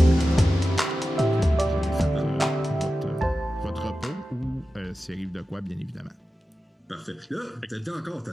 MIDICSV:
0, 0, Header, 1, 6, 480
1, 0, Start_track
1, 0, Key_signature, 0, "minor"
1, 0, Tempo, 810811
1, 1904, Time_signature, 4, 2, 24, 8
1, 4901, End_track
2, 0, Start_track
2, 0, Title_t, "FM electric piano"
2, 0, Program_c, 0, 5
2, 0, Note_on_c, 0, 52, 57
2, 0, Note_on_c, 0, 60, 62
2, 0, Note_on_c, 0, 67, 51
2, 88, Control_c, 0, 64, 127
2, 681, Note_off_c, 0, 52, 0
2, 683, Note_off_c, 0, 67, 0
2, 685, Note_off_c, 0, 60, 0
2, 699, Note_on_c, 0, 76, 75
2, 713, Note_on_c, 0, 67, 61
2, 932, Note_off_c, 0, 67, 0
2, 939, Note_on_c, 0, 74, 84
2, 949, Note_off_c, 0, 76, 0
2, 953, Note_on_c, 0, 67, 64
2, 1405, Note_off_c, 0, 67, 0
2, 1419, Note_on_c, 0, 76, 83
2, 1433, Note_on_c, 0, 67, 64
2, 1436, Note_off_c, 0, 74, 0
2, 1885, Note_off_c, 0, 67, 0
2, 1900, Note_on_c, 0, 81, 99
2, 1911, Control_c, 0, 64, 0
2, 1913, Note_on_c, 0, 72, 77
2, 1916, Note_off_c, 0, 76, 0
2, 2018, Control_c, 0, 64, 127
2, 2626, Note_on_c, 0, 48, 49
2, 2629, Note_on_c, 0, 55, 48
2, 2633, Note_on_c, 0, 47, 57
2, 2959, Note_off_c, 0, 48, 0
2, 2960, Note_off_c, 0, 55, 0
2, 2963, Note_off_c, 0, 47, 0
2, 3318, Note_off_c, 0, 81, 0
2, 3325, Note_off_c, 0, 72, 0
2, 3833, Control_c, 0, 64, 0
2, 4901, End_track
3, 0, Start_track
3, 0, Title_t, "Analog synth pad"
3, 0, Program_c, 1, 89
3, 0, Note_on_c, 1, 50, 84
3, 0, Note_on_c, 1, 60, 72
3, 0, Note_on_c, 1, 64, 73
3, 0, Note_on_c, 1, 67, 89
3, 1885, Note_off_c, 1, 50, 0
3, 1885, Note_off_c, 1, 60, 0
3, 1904, Note_on_c, 1, 72, 94
3, 1905, Note_on_c, 1, 57, 78
3, 3801, Note_off_c, 1, 64, 0
3, 3801, Note_off_c, 1, 67, 0
3, 3805, Note_off_c, 1, 57, 0
3, 3805, Note_off_c, 1, 72, 0
3, 4901, End_track
4, 0, Start_track
4, 0, Title_t, "808-style bass"
4, 0, Program_c, 2, 38
4, 0, Note_on_c, 2, 38, 107
4, 215, Note_off_c, 2, 38, 0
4, 225, Note_on_c, 2, 42, 102
4, 455, Note_off_c, 2, 42, 0
4, 706, Note_on_c, 2, 45, 98
4, 839, Note_off_c, 2, 45, 0
4, 846, Note_on_c, 2, 38, 97
4, 1172, Note_off_c, 2, 38, 0
4, 1183, Note_on_c, 2, 50, 103
4, 1880, Note_off_c, 2, 50, 0
4, 1905, Note_on_c, 2, 33, 98
4, 2146, Note_on_c, 2, 40, 92
4, 2155, Note_off_c, 2, 33, 0
4, 2373, Note_off_c, 2, 40, 0
4, 2622, Note_on_c, 2, 33, 99
4, 2853, Note_off_c, 2, 33, 0
4, 2867, Note_on_c, 2, 33, 99
4, 3096, Note_off_c, 2, 33, 0
4, 3107, Note_on_c, 2, 33, 100
4, 3586, Note_on_c, 2, 52, 96
4, 3595, Note_off_c, 2, 33, 0
4, 3726, Note_on_c, 2, 33, 97
4, 3734, Note_off_c, 2, 52, 0
4, 3820, Note_off_c, 2, 33, 0
4, 4901, End_track
5, 0, Start_track
5, 0, Title_t, "Downlifter"
5, 0, Program_c, 3, 103
5, 0, Note_on_c, 3, 60, 81
5, 3824, Note_off_c, 3, 60, 0
5, 4901, End_track
6, 0, Start_track
6, 0, Title_t, "Drums"
6, 122, Note_on_c, 9, 42, 46
6, 181, Note_off_c, 9, 42, 0
6, 224, Note_on_c, 9, 36, 98
6, 228, Note_on_c, 9, 42, 74
6, 283, Note_off_c, 9, 36, 0
6, 287, Note_off_c, 9, 42, 0
6, 368, Note_on_c, 9, 42, 52
6, 427, Note_off_c, 9, 42, 0
6, 460, Note_on_c, 9, 42, 60
6, 468, Note_on_c, 9, 39, 100
6, 519, Note_off_c, 9, 42, 0
6, 527, Note_off_c, 9, 39, 0
6, 602, Note_on_c, 9, 42, 69
6, 662, Note_off_c, 9, 42, 0
6, 704, Note_on_c, 9, 42, 52
6, 764, Note_off_c, 9, 42, 0
6, 843, Note_on_c, 9, 42, 52
6, 845, Note_on_c, 9, 36, 90
6, 902, Note_off_c, 9, 42, 0
6, 905, Note_off_c, 9, 36, 0
6, 945, Note_on_c, 9, 42, 73
6, 1004, Note_off_c, 9, 42, 0
6, 1085, Note_on_c, 9, 42, 49
6, 1144, Note_off_c, 9, 42, 0
6, 1182, Note_on_c, 9, 36, 84
6, 1188, Note_on_c, 9, 42, 58
6, 1241, Note_off_c, 9, 36, 0
6, 1247, Note_off_c, 9, 42, 0
6, 1421, Note_on_c, 9, 42, 61
6, 1430, Note_on_c, 9, 39, 116
6, 1480, Note_off_c, 9, 42, 0
6, 1489, Note_off_c, 9, 39, 0
6, 1566, Note_on_c, 9, 42, 45
6, 1625, Note_off_c, 9, 42, 0
6, 1663, Note_on_c, 9, 42, 74
6, 1723, Note_off_c, 9, 42, 0
6, 1904, Note_on_c, 9, 36, 114
6, 1963, Note_off_c, 9, 36, 0
6, 2388, Note_on_c, 9, 39, 98
6, 2447, Note_off_c, 9, 39, 0
6, 2621, Note_on_c, 9, 36, 86
6, 2680, Note_off_c, 9, 36, 0
6, 2866, Note_on_c, 9, 36, 83
6, 2869, Note_on_c, 9, 38, 50
6, 2925, Note_off_c, 9, 36, 0
6, 2928, Note_off_c, 9, 38, 0
6, 2949, Note_on_c, 9, 38, 45
6, 3008, Note_off_c, 9, 38, 0
6, 3028, Note_on_c, 9, 38, 57
6, 3088, Note_off_c, 9, 38, 0
6, 3108, Note_on_c, 9, 38, 56
6, 3168, Note_off_c, 9, 38, 0
6, 3189, Note_on_c, 9, 38, 71
6, 3248, Note_off_c, 9, 38, 0
6, 3269, Note_on_c, 9, 38, 59
6, 3328, Note_off_c, 9, 38, 0
6, 3349, Note_on_c, 9, 38, 76
6, 3408, Note_off_c, 9, 38, 0
6, 3429, Note_on_c, 9, 38, 62
6, 3488, Note_off_c, 9, 38, 0
6, 3509, Note_on_c, 9, 38, 82
6, 3568, Note_off_c, 9, 38, 0
6, 3589, Note_on_c, 9, 38, 73
6, 3648, Note_off_c, 9, 38, 0
6, 3669, Note_on_c, 9, 38, 86
6, 3728, Note_off_c, 9, 38, 0
6, 3749, Note_on_c, 9, 38, 76
6, 3808, Note_off_c, 9, 38, 0
6, 4901, End_track
0, 0, End_of_file